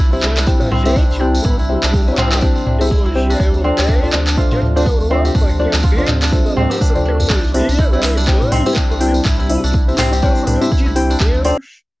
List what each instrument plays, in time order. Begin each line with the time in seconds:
Already playing: analog synth bass C2, analog synth pad C3 G3 E4, kora C4 D4 G4
0.00 kora E4
0.13 synth stab C4 E4 G4 C5 E5, kora E4, tambourine
0.23 analog synth bass C2, clap
0.37 kora D4, clap, tambourine
0.46 synth stab C4 E4 G4 C5 G5, kick, tambourine
0.61 mid tom, tambourine
0.72 analog synth bass C2, kora C4, mid tom
0.85 synth stab C4 E4 G4 C5 E5, kora G4, tambourine
0.96 kora D4, kick, tambourine
1.10 analog synth bass C2, tambourine
1.20 synth stab C4 E4 G4 C5 G5, kora D4
1.35 tambourine
1.44 analog synth bass C2, kora E4, kick, mid tom, tambourine
1.59 kora E4, tambourine
1.69 synth stab C4 E4 G4 C5 E5
1.83 analog synth bass C2, kora D4, clap, tambourine
1.93 kick, tambourine
2.08 synth stab C4 E4 G4 C5 E5, tambourine
2.18 analog synth bass C2, kora C4, clap, mid tom
2.32 kora G4, clap, tambourine
2.41 synth stab C4 E4 G4 C5 G5, kora D4, kick, tambourine
2.56 tambourine
2.66 analog synth bass C2, kora D4, mid tom
2.81 synth stab C4 E4 G4 C5 E5, tambourine
2.91 kora E4, kick, tambourine
3.05 analog synth bass C2, kora E4, tambourine
3.15 synth stab C4 E4 G4 C5 G5
3.30 kora D4, tambourine
3.40 analog synth bass D2, analog synth pad C3 F3 D4, kick, tambourine
3.54 tambourine
3.64 kora C4, synth stab D4 F4 A4 C5 D5
3.78 analog synth bass D2, kora G4, clap, tambourine
3.88 kora D4, kick, tambourine
4.03 synth stab D4 F4 A4 C5 D5, tambourine
4.13 analog synth bass D2, kora D4, clap
4.27 clap, tambourine
4.37 synth stab D4 F4 A4 C5 E5, kora F4, kick, tambourine
4.52 kora F4, mid tom, tambourine
4.62 analog synth bass D2, mid tom
4.76 kora D4, synth stab D4 F4 A4 C5 D5, tambourine
4.86 kick, tambourine
5.01 analog synth bass D2, tambourine
5.11 kora C4, synth stab D4 F4 A4 C5 E5
5.25 kora G4, tambourine
5.35 analog synth bass D2, analog synth pad C4, kora D4, kick, mid tom, tambourine
5.49 tambourine
5.59 synth stab D4 F4 A4 C5 D5, kora D4
5.74 analog synth bass D2, clap, tambourine
5.83 kora F4, kick, tambourine
5.98 synth stab D4 F4 A4 C5 D5, kora F4, tambourine
6.08 analog synth bass D2, clap, mid tom
6.21 kora D4, clap, tambourine
6.32 synth stab D4 F4 A4 C5 E5, kick, tambourine
6.46 tambourine
6.57 analog synth bass D2, kora C4, mid tom
6.71 kora G4, tambourine
6.81 kora D4, kick, high tom, tambourine
6.95 analog synth bass D2, synth stab D4 F4 A4 C5 D5, high tom, tambourine
7.05 kora D4
7.20 mid tom, tambourine
7.30 analog synth bass C2, analog synth pad C3 G3 E4, kora D4, kick, clap, tambourine
7.44 tambourine
7.54 synth stab C4 E4 G4 C5 E5, kora D4, open hi-hat
7.69 analog synth bass C2, tambourine
7.78 kora E4, kick, tambourine
7.93 synth stab C4 E4 G4 C5 E5, kora E4, tambourine
8.03 analog synth bass C2, clap, open hi-hat
8.17 kora D4, tambourine
8.27 synth stab C4 E4 G4 C5 G5, kick, clap, tambourine
8.42 mid tom, tambourine
8.52 analog synth bass C2, kora C4, open hi-hat, mid tom
8.66 synth stab C4 E4 G4 C5 E5, kora G4, tambourine
8.76 kora D4, kick, clap, tambourine
8.91 analog synth bass C2, tambourine
9.00 synth stab C4 E4 G4 C5 G5, kora D4, open hi-hat
9.14 tambourine
9.25 analog synth bass C2, kora E4, kick, clap, mid tom, tambourine
9.39 kora E4, tambourine
9.49 synth stab C4 E4 G4 C5 E5, open hi-hat
9.64 analog synth bass C2, kora D4, tambourine
9.73 kick, tambourine
9.88 synth stab C4 E4 G4 C5 E5, tambourine
9.98 analog synth bass C2, kora C4, clap, open hi-hat, mid tom
10.13 kora G4, tambourine
10.22 synth stab C4 E4 G4 C5 G5, kora D4, kick, tambourine
10.37 tambourine
10.47 analog synth bass C2, kora D4, open hi-hat, mid tom
10.61 synth stab C4 E4 G4 C5 E5, tambourine
10.71 kora E4, kick, tambourine
10.86 analog synth bass C2, kora E4, tambourine
10.96 synth stab C4 E4 G4 C5 G5, open hi-hat
11.10 kora D4, tambourine
11.20 analog synth bass D2, analog synth pad C3 F3 D4, kick, clap, tambourine
11.34 tambourine
11.45 kora C4, synth stab D4 F4 A4 C5 D5, open hi-hat